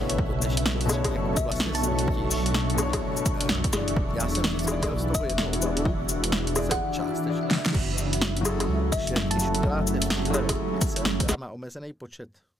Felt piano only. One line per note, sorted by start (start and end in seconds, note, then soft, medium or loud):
0.00 0.84 B2 medium
0.00 0.20 C#3 medium
0.00 0.86 A3 medium
0.00 0.20 C#4 medium
0.00 0.87 D4 medium
0.00 0.88 E4 medium
0.00 0.20 B4 loud
0.00 0.89 C#5 medium
0.86 1.78 B2 medium
0.86 1.81 A3 medium
0.86 1.82 D4 medium
0.91 1.83 E4 medium
0.91 1.84 C#5 loud
1.80 2.73 B2 medium
1.80 2.75 A3 medium
1.84 2.76 D4 medium
1.84 2.77 E4 medium
1.88 2.78 C#5 medium
2.75 3.69 B2 medium
2.75 3.70 A3 medium
2.79 3.71 D4 medium
2.79 3.70 E4 medium
2.79 3.73 C#5 loud
3.69 4.62 E3 medium
3.69 4.65 E4 medium
3.74 4.66 G#4 medium
3.74 4.68 D5 medium
4.64 5.57 E3 medium
4.64 5.59 E4 medium
4.69 5.61 G#4 medium
4.69 5.62 D5 loud
5.58 6.52 E3 medium
5.58 6.54 E4 medium
5.63 6.55 G#4 medium
5.63 6.56 D5 medium
6.55 6.79 E3 medium
6.55 6.80 E4 medium
6.55 6.80 G#4 medium
6.55 6.81 D5 loud
8.41 9.35 F#3 medium
8.41 9.37 E4 medium
8.46 9.38 G#4 medium
8.46 9.40 A4 loud
9.36 10.29 F#3 medium
9.36 10.31 E4 medium
9.41 10.33 F#4 medium
9.41 10.34 A4 medium
10.30 11.25 F#3 loud
10.30 11.26 E4 medium
10.35 11.27 G#4 medium
10.35 11.29 A4 loud
11.25 11.36 C#3 medium
11.25 11.36 C#4 medium
11.31 11.36 E4 medium